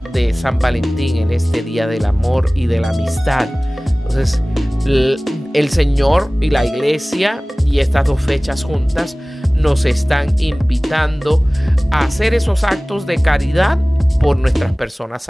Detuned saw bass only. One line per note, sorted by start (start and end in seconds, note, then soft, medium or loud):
0.14 0.96 E2 loud
0.99 1.30 E2 medium
1.31 1.52 E2 medium
2.00 2.82 E2 loud
2.84 3.15 E2 medium
3.86 4.68 A1 loud
4.71 5.02 A1 medium
5.72 6.54 A1 loud
6.57 6.66 A1 medium
7.58 8.40 C#2 loud
8.42 8.73 C#2 medium
8.74 8.96 C#2 medium
9.44 10.26 C#2 loud
10.28 10.59 C#2 medium
11.30 12.12 C#2 loud
12.15 12.46 C#2 medium
13.17 13.99 C#2 loud
14.00 14.58 C#2 medium
14.56 14.78 F#2 medium